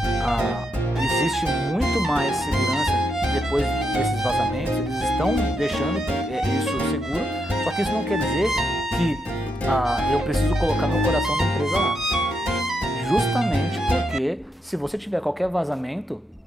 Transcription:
X:1
M:4/4
L:1/16
Q:"Swing" 1/4=169
K:Fm
V:1 name="Violin"
g2 f2 e2 z4 b4 a2 | g2 z2 c'2 =a2 (3b2 _a2 b2 c'2 b2 | a2 f2 g2 =e2 f2 g2 _g2 =g2 | a2 c2 e2 g2 a2 g2 f2 e2 |
d2 e2 f2 _g2 =g2 d2 z2 =e2 | f4 b2 g2 a2 =a2 b2 c'2 | b8 z6 g2 | a2 c2 e2 g2 a2 =a2 b2 c'2 |
b2 c'2 d'2 e'2 d'2 b2 c'2 =b2 | b2 a2 g2 f2 g2 a2 f2 =e2 |]
V:2 name="Steel-string acoustic guitar"
[D,F,B,FG]2 z2 [D,F,B,FG] z3 [D,F,B,FG]2 [B,FG]2 [D,F,B,FG] z3 | [C,F,B,FG]2 z2 [C,F,B,FG] z3 [C,F,B,FG]2 [B,FG]2 [C,F,B,FG] z3 | [F,CEA]2 z2 [F,CEA] z3 [F,CEA]2 [CEA]2 [F,CEA] z3 | [F,CEA]2 z2 [F,CEA] z3 [F,CEA]2 [CEA]2 [F,CEA] z3 |
[E,B,DGB]2 z2 [E,B,DGB] z3 [E,B,DGB]2 [DGB]2 [E,B,DGB] z3 | [F,CEA]2 z2 [F,CEA] z3 [F,CEA]2 [CEA]2 [F,CEA] z3 | [C,F,B,FG]2 z2 [C,F,B,FG] z3 [C,F,B,FG]2 [B,FG]2 [C,F,B,FG] z3 | [F,CEA]2 z2 [F,CEA] z3 [F,CEA]2 [CEA]2 [F,CEA] z3 |
[D,F,B,FG]2 z2 [D,F,B,FG] z3 [D,F,B,FG]2 [B,FG]2 [D,F,B,FG] z3 | [C,F,B,FG]2 z2 [C,F,B,FG] z3 [C,F,B,FG]2 [B,FG]2 [C,F,B,FG] z3 |]
V:3 name="Steel-string acoustic guitar"
[D,F,B,FG]2 z2 [D,F,B,FG] z3 [D,F,B,FG]2 z2 [D,F,B,FG] z3 | [C,F,B,FG]2 z2 [C,F,B,FG] z3 [C,F,B,FG]2 z2 [C,F,B,FG] z3 | [F,CEA]2 z2 [F,CEA] z3 [F,CEA]2 z2 [F,CEA] z3 | [F,CEA]2 z2 [F,CEA] z3 [F,CEA]2 z2 [F,CEA] z3 |
[E,B,DGB]2 z2 [E,B,DGB] z3 [E,B,DGB]2 z2 [E,B,DGB] z3 | [F,CEA]2 z2 [F,CEA] z3 [F,CEA]2 z2 [F,CEA] z3 | [C,F,B,FG]2 z2 [C,F,B,FG] z3 [C,F,B,FG]2 z2 [C,F,B,FG] z3 | [F,CEA]2 z2 [F,CEA] z3 [F,CEA]2 z2 [F,CEA] z3 |
[D,F,B,FG]2 z2 [D,F,B,FG] z3 [D,F,B,FG]2 z2 [D,F,B,FG] z3 | [C,F,B,FG]2 z2 [C,F,B,FG] z3 [C,F,B,FG]2 z2 [C,F,B,FG] z3 |]
V:4 name="Upright bass" clef=bass
G,,,4 =B,,,4 _B,,,4 D,,4 | C,,2 z2 E,,4 F,,4 G,,4 | F,,4 D,,4 C,,4 A,,,4 | F,,,4 B,,,4 C,,4 D,,2 z2 |
E,,4 F,,2 z2 G,,4 E,,4 | F,,4 G,,4 E,,4 D,,4 | C,,2 z2 B,,,2 z2 A,,,4 G,,,4 | F,,,4 G,,,4 A,,,4 C,,4 |
G,,4 F,,2 z2 E,,4 F,,4 | C,4 B,,4 G,,4 E,,4 |]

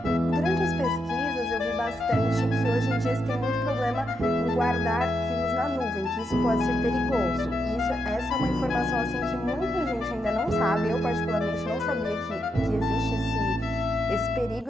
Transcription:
X:1
M:4/4
L:1/16
Q:1/4=116
K:Ephr
V:1 name="Bandoneon"
e2 a ^g3 b2 g4 d2 e f | e2 a ^g a2 f e2 d c2 d2 e f | e2 a ^g3 e6 g2 a b- | b2 ^g4 e2 d e2 f g2 a b- |
b2 ^g4 e2 d e2 f d2 e f | e2 a ^g g2 e d2 c B2 d2 e f | e2 a6 e6 z2 |]
V:2 name="Grand piano" clef=bass
[E,,E,^G,B,^G]16 | [A,,,A,,E,A,CA]16 | [E,,E,^G,B,^G]16 | [B,,,B,,E,^G,B,^G]16 |
[B,,,B,,D,F,B,F]16 | [E,,E,^G,B,^G]16 | [A,,,A,,E,A,CA]16 |]
V:3 name="Upright bass" clef=bass
E,,16 | A,,,16 | E,,16 | B,,,16 |
B,,,16 | E,,16 | A,,,16 |]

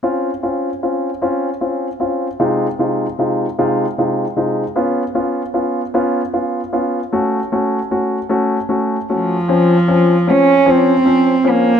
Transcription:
X:1
M:6/8
L:1/8
Q:3/8=51
K:Db
V:1 name="Grand piano"
[CDF] [CDF] [CDF] [CDF] [CDF] [CDF] | [C,A,EF] [C,A,EF] [C,A,EF] [C,A,EF] [C,A,EF] [C,A,EF] | [_CDF] [CDF] [CDF] [CDF] [CDF] [CDF] | [=A,DG] [A,DG] [A,DG] [A,DG] [A,DG] [A,DG] |
[F,CD] [F,CD] [F,CD] [F,CD] [F,CD] [F,CD] |]
V:2 name="Cello"
z6 | z6 | z6 | z4 z F,- |
F,2 D C2 B, |]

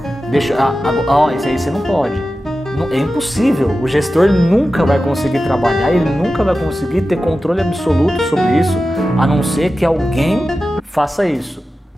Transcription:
X:1
M:4/4
L:1/8
Q:"Swing" 1/4=200
K:Fm
V:1 name="Tenor saxophone"
D F F G A B2 G- | G F2 A F G2 z | E G G A B z3 | F G G A B z3 |
C E E F2 G2 E | D F2 G4 z | [K:Dblyd] z2 F E E F B _G- | _G _F3 z4 |
z2 F E E F A z |]
V:2 name="Grand piano"
z2 [F,B,DA]3 [F,B,DF] z2 | [F,C=DA]4 z4 | z6 [E,B,CG]2 | z6 z [F,A,EG] |
z6 z [F,B,DA] | z6 z [F,B,CA] | [K:Dblyd] z6 z [_G,=A,D_F=A] | z3 [_G,_CDE=A]3 [^F,=B,^C^DA] z |
z6 z [_G,B,C] |]
V:3 name="Upright bass" clef=bass
B,,,2 G,,,2 A,,,2 B,,, z | =D,,2 F,,2 G,,2 A,,2 | C,2 G,,2 B,,2 A,,2 | G,,2 F,,2 C,, z (3D,, C,, B,,, |
F,,2 F,,,2 G,,,2 A,,,2 | B,,,2 D,,2 E,,2 G,,2 | [K:Dblyd] A,, z G,, z F,,2 E,,2 | _G,,2 _F,, z =B,,,2 ^D,,2 |
D,,2 C,,2 D,,2 E,,2 |]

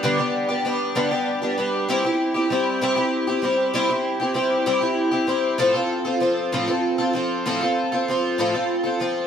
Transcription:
X:1
M:6/8
L:1/16
Q:3/8=65
K:C
V:1 name="Twelve-string acoustic guitar"
[G,,D,G,B,DG] [G,B,DG]2 [G,B,DG] [G,B,DG]2 [G,,D,G,B,DG] [G,B,DG]2 [G,B,DG] [G,B,DG]2 | [G,CEG] [CEG]2 [CEG] [G,CEG]2 [G,CEG] [CEG]2 [CEG] [G,CEG]2 | [G,CEG] [CEG]2 [CEG] [G,CEG]2 [G,CEG] [CEG]2 [CEG] [G,CEG]2 | [A,,F,CFA] [CFA]2 [CFA] [F,CFA]2 [A,,F,CFA] [CFA]2 [CFA] [F,CFA]2 |
[A,,F,CFA] [CFA]2 [CFA] [F,CFA]2 [A,,F,CFA] [CFA]2 [CFA] [F,CFA]2 |]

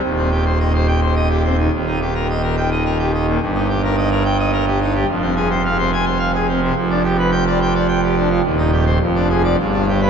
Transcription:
X:1
M:3/4
L:1/16
Q:1/4=107
K:Cm
V:1 name="Pipe organ"
E,, C G c e c g c e G C E, | E,, E G B e B g e B G E B,, | G,, E G B e B g e B G E G, | F,, C A c f c a c f A C C, |
F,, D G =B g d g d g G D F, | E,, E G c F,, D A d G,, D G =B |]
V:2 name="Pipe organ" clef=bass
E,,,12 | E,,,12 | G,,,12 | F,,,12 |
F,,,12 | E,,,4 F,,,4 G,,,4 |]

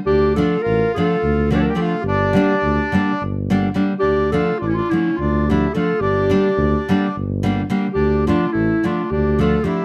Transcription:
X:1
M:7/8
L:1/16
Q:1/4=107
K:Dm
V:1 name="Clarinet"
G2 A2 B2 A4 B/2 ^c/2 B A2 | G8 z6 | G2 A2 F/2 E/2 F E2 F2 G2 A2 | G8 z6 |
G2 F2 E2 F2 G2 A2 G2 |]
V:2 name="Accordion"
D2 F2 F2 F4 G/2 A/2 G F2 | D8 z6 | D2 F2 D/2 ^C/2 D C2 D2 E2 F2 | D8 z6 |
D2 D2 A,2 D2 D2 F2 E2 |]
V:3 name="Nylon-string guitar" clef=bass
z2 [D,F,A,D]2 z2 [D,F,A,D]2 z2 [D,F,A,D]2 [D,F,A,D]2 | z2 [D,G,B,D]2 z2 [D,G,B,D]2 z2 [D,G,B,D]2 [D,G,B,D]2 | z2 [D,F,A,D]2 z2 [D,F,A,D]2 z2 [D,F,A,D]2 [D,F,A,D]2 | z2 [D,G,B,D]2 z2 [D,G,B,D]2 z2 [D,G,B,D]2 [D,G,B,D]2 |
z2 [D,F,A,D]2 z2 [D,F,A,D]2 z2 [D,F,A,D]2 [D,F,A,D]2 |]
V:4 name="Tuba" clef=bass
D,,4 A,,,2 z2 D,,6 | G,,,4 D,,2 z2 G,,,6 | D,,4 A,,,2 z2 D,,6 | G,,,4 D,,2 z2 G,,,6 |
D,,4 A,,,2 z2 D,,6 |]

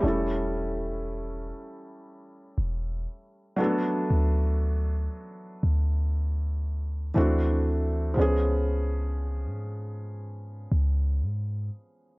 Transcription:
X:1
M:4/4
L:1/16
Q:"Swing 16ths" 1/4=59
K:Dlyd
V:1 name="Felt piano"
c z12 z3 | z16 | z16 |]
V:2 name="Felt piano"
[=G,A,CEA]12- [G,A,CEA]2 [F,A,B,DA]2- | [F,A,B,DA]12 [E,A,=CDF]4 | [^E,G,B,CG]16 |]
V:3 name="808-style bass" clef=bass
E,,,6 z4 E,,,2 z4 | D,,4 z2 D,,6 D,,4 | C,,4- C,, G,,4- G,, C,,2 G,,2 z2 |]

